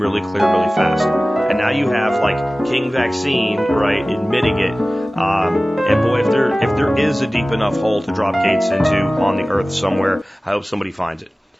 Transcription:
X:1
M:4/4
L:1/8
Q:"Swing" 1/4=164
K:F#m
V:1 name="Grand piano"
z2 [ceg]2 [Bcf] [F=G^d]2 [Be]- | [Be]3 [GB^e]4 z | z3 B A C z G | A3 z2 G A ^B |
c B A =G ^G C z2 | z4 z ^e =e d | ^d4 z4 |]
V:2 name="Grand piano"
F,,2 [G,A,EF] z [^D,,=G,]2 [G,B,C^D] z | G,,2 [G,B,F] z C,,2 [B,CD^E] z | [F,,F,]2 [F,A,E] z [C,,C,]2 [F,A,E] z | B,,,2 [A,B,D] z E,,2 [E,G,D] z |
[A,,,C,]2 [G,A,C] z [E,,,G,,]2 [G,A,C] z | C,,2 [E,B,C] z F,,2 [F,^A,E] z | [B,,,^D,]2 [^A,B,C^D] z F,,,2 [A,B,CD] z |]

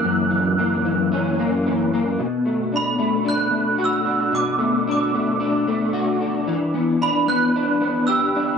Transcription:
X:1
M:4/4
L:1/8
Q:1/4=112
K:Bm
V:1 name="Glockenspiel"
f'6- f' z | z2 b2 f'2 e'2 | d'2 d'4- d' z | z2 b f'3 e'2 |]
V:2 name="Clean electric guitar"
[F,,E,^A,C] E, A, E, C A, E, A, | B,, A, D A, D A, F D | B,, A, D A, D A, F D | E, B, D B, D B, G D |]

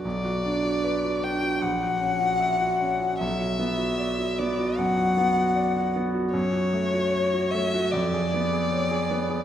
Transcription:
X:1
M:4/4
L:1/16
Q:1/4=76
K:Bm
V:1 name="Violin"
d6 g2 f8 | e6 d2 f6 z2 | c6 e2 d8 |]
V:2 name="Grand piano"
B,,, F D F B F D F ^A,,, F C F e F C F | B,,, F B, F d F B, F F,, F B, F d F B, F | F,, F A, F c F A, F ^E,, ^G B, G c G B, G |]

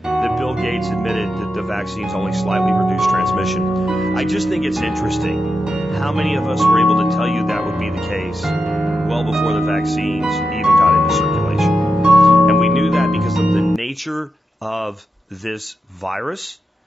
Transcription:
X:1
M:3/4
L:1/16
Q:1/4=66
K:Ebm
V:1 name="Harp"
[Gefg]2 [Ff]2 [Bb]4 [Aa]2 [Gg]2 | [dd']4 [=B=b]4 [Aa]2 [_B_b]2 | [Bb]2 [Aa]2 [dd']4 [=c=c']2 [Bb]2 | [ff']4 [ee']4 [cc']2 [dd']2 |
[K:Db] [Bb]2 [Aa]2 [dd']4 [cc']2 [Bb]2 |]
V:2 name="Harp" clef=bass
[E,,G,B,D] B,, G, D F D F D G, B,, G, B,, | =B,,, ^F,, ^F, ^A, ^D A, D A, E,, _B,, G, B, | D,, A,, F, C E C E C B,,, F,, A, B, | A,,, E,, A, C E C E C A, E,, A, E,, |
[K:Db] D,, A,, F, B, E B, E B, F, A,, F, A,, |]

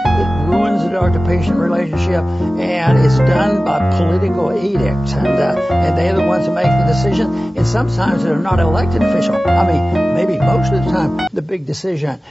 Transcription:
X:1
M:4/4
L:1/8
Q:"Swing" 1/4=128
K:Bbm
V:1 name="Grand piano"
a2 f3 z3 | z4 =A c e f- | f z4 z e d | f2 e2 f2 z2 |
z6 e d | f2 e2 f2 z g |]
V:2 name="Grand piano" clef=bass
F,,,2 [A,B,D] z F,,,2 [A,B,D] z | F,,2 [F,=A,E] z [C,,C,]2 [F,A,E] z | G,,2 [G,B,F] z D,,2 [G,B,F] z | F,,2 [F,=A,E] z C,,2 [F,A,E] z |
B,,,2 [A,B,D] z F,,,2 [A,B,D] z | F,,2 [F,=A,E] z C,,2 [F,A,E] z |]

